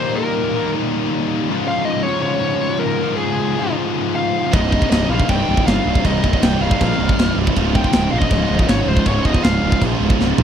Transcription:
Already playing: D#2 C5
0.00 A#2 D#3 G3 A#3 D#4
0.05 D#2 A#2
0.14 D#2 A#2 A#4
0.20 D#2 A#2
0.28 D#2 A#2
0.36 D#2 A#2
0.43 D#2 A#2
0.51 D#2 A#2
0.56 D#2 A#2 D#3 G3 A#3 D#4
0.66 D#2 A#2
0.75 D#2 A#2
0.82 D#2 A#2
0.90 D#2 A#2
0.97 D#2 A#2
1.04 D#2 A#2
1.11 D#2 A#2
1.19 D#2 A#2
1.28 D#2 A#2
1.35 D#2 A#2
1.42 D#2 A#2
1.49 C#2 G#2 C#3 F3 F4
1.58 C#2 G#2
1.67 C#2 G#2 F5
1.75 C#2 G#2
1.82 C#2 G#2 D#5
1.88 C#2 G#2
1.96 C#2 G#2
2.03 C#2 G#2 C#5
2.07 C#2 G#2 C#3 F3 F4
2.14 C#2
2.20 C#2 G#2 C#5
2.27 C#2 G#2
2.34 C#2 G#2
2.41 G#2
2.45 C#2 G#2
2.53 C#2 G#2
2.61 C#2 G#2
2.69 C#2 G#2
2.77 C#2 G#2 A#4
2.84 C#2 G#2
2.93 C#2 G#2
3.01 C#2 G#2 C#3 F3 F4
3.09 C#2 G#2
3.16 C#2 G#2 G#4
3.24 C#2 G#2
3.31 C#2 G#2
3.39 C#2 G#2
3.47 C#2 G#2
3.55 C#2 G#2 F4
3.60 C#2 G#2 C#3 F3
3.70 C#2 G#2
3.77 C#2 G#2
3.85 C#2 G#2
3.93 C#2 G#2
3.99 C#2 G#2
4.07 C#2 G#2
4.15 C#2 G#2 F5
4.23 C#2 G#2
4.31 C#2 G#2
4.38 C#2 G#2
4.45 C#2 G#2
4.53 C1 C2 G2 C3 G3 D#4 D#5, kick, crash
4.61 C2 G2
4.69 C2 G2, kick
4.76 C2 G2
4.82 C2 G2, kick
4.90 C1 C2 G2 D#5, snare, crash
4.99 C2 G2
5.06 A#1 C2 G2 F5
5.11 C2 G2 C3 G3 D#4
5.20 C2 G2, kick
5.29 C1 C2 G2 G5, kick, crash
5.37 C2 G2
5.44 C2 G2
5.49 C1 C2
5.53 G2
5.57 C2 G2, kick
5.66 G1 C2 G2 F5, snare, crash
5.74 C2 G2
5.81 C2 G2
5.85 C1 C2 G2
5.95 C2 G2, kick
6.05 C1 C2 G2 C3 G3 D#4 D#5, kick, crash
6.13 C2 G2
6.20 C1 C2 G2, kick
6.28 C2 G2
6.33 C2 G2, kick
6.42 C1 C2 G2 G5, snare, crash
6.51 C2 G2
6.57 C1 C2 G2
6.61 C2 G2 C3 G3 D#4 F5
6.66 C2 G2
6.71 C2 G2, kick
6.81 A#1 C2 G2, kick, crash
6.88 C2 G2
6.95 C1 C2 G2
7.03 C2 G2
7.09 C2 G2, kick
7.17 C1 C2 G2, snare, crash
7.26 C2 G2
7.33 C1 C2 G2
7.41 C2 G2
7.47 C2 G2, kick
7.56 C#1 C#2 G#2 C#3 F3 F4, kick, crash
7.64 C#2 G#2
7.72 C#2 G#2 G5, kick
7.79 C#2 G#2
7.84 C#2, kick
7.89 G#2, crash
7.93 C#1 C#2 G#2, snare
8.03 C#2 G#2
8.11 A#1 C#2 G#2 C#3 F3 F4 F5
8.15 C#2 D#5
8.19 C#2 G#2, kick
8.26 C#2 G#2, crash
8.31 C#1, kick
8.35 C#2 G#2
8.42 C#2 G#2
8.50 C#1 C#2 G#2
8.57 C#2 G#2, kick
8.65 G#1 C#2 G#2 C#5, snare, crash
8.73 C#2 G#2
8.82 C#2 G#2
8.86 C#1 C#2 C5
8.91 G#2
8.95 C#2 G#2, kick
9.05 C#1 C#2 G#2 C#3 F3 F4 C#5, kick, crash
9.13 C#2 G#2
9.21 C#2 G#2 D#5, kick
9.26 C#1 C#2 G#2
9.34 C#2 G#2, kick
9.43 C#1 C#2 G#2 F5, snare, crash
9.51 C#2 G#2
9.58 C#2 G#2
9.62 C#1 C#2 G#2 C#3 F3 F4
9.66 C#2 G#2
9.72 C#2 G#2, kick
9.81 A#1 C#2 G#2, kick, crash
9.88 C#2 G#2
9.96 C#2 G#2
10.00 C#1 G#2
10.06 C#2, kick
10.12 C#2 G#2
10.19 C#1 C#2 G#2, snare
10.27 C#2 G#2
10.34 C#2 G#2
10.38 B1, floor tom

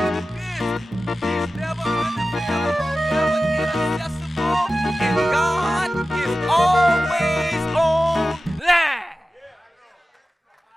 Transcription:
Already playing: F2 D#4 F#4 G#4
0.13 short guiro
0.29 A#1, long guiro
0.60 D4 F4 A#4, high conga, short guiro
0.76 high conga, short guiro
0.91 A#1, low conga, long guiro
1.07 D4 F4 A#4
1.22 F2 D4 F4 A#4, high conga, short guiro
1.40 short guiro
1.54 A#1, low conga, long guiro
1.84 D4 F4 A#4 D6, high conga, short guiro
2.01 high conga, short guiro
2.16 A#1 A#5, low conga, long guiro
2.33 D4 F4 A#4 G#5
2.47 F2 D4 F4 A#4 G#5, high conga, short guiro
2.64 D5, short guiro
2.79 D#2 C#5, long guiro
2.96 D#5
3.11 D#4 F#4 A#4, high conga, short guiro
3.27 high conga, short guiro
3.42 D#2, low conga, long guiro
3.58 D#4 F#4 A#4
3.73 A#1 D#4 F#4 A#4, high conga, short guiro
3.90 short guiro
4.05 D#2, long guiro
4.37 D#4 F#4 A#4, high conga, short guiro
4.52 A#5, short guiro
4.65 D#2 G5
4.69 G#5, high conga, long guiro
4.80 high conga
4.84 D#4 F#4 G#4
4.90 high conga
4.99 A#1 D#4 F#4 A#4 G#5, low conga, short guiro
5.11 F#4, low conga
5.16 F#4 A#4 D#5, short guiro
5.21 low conga
5.30 D#2, long guiro
5.62 D#4 F#4 G#4 A#4, high conga, short guiro
5.78 F#4 A#4, high conga, short guiro
5.93 D#2 F#4 A#4, low conga, long guiro
6.10 D#4 F#4 A#4
6.25 A#1 D#4 F#4 A#4 B4, high conga, short guiro
6.41 A#4 D5, short guiro
6.57 D#2 A#4 D#5, low conga, long guiro
6.73 A#4 F5
6.87 D#4 F#4 A#4, high conga, short guiro
7.04 D#5 F#5, short guiro
7.19 D#2 A#4 D#5, low conga, long guiro
7.36 D#4 F#4 A#4
7.51 A#1 D#4 F#4 A#4, high conga, short guiro
7.67 short guiro
7.83 D#2, long guiro
8.15 D#4 F#4 G#4, high conga, short guiro
8.30 short guiro
8.46 D#2, low conga, long guiro

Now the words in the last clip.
too busy. He's never unavailable, never inaccessible, and God is always online.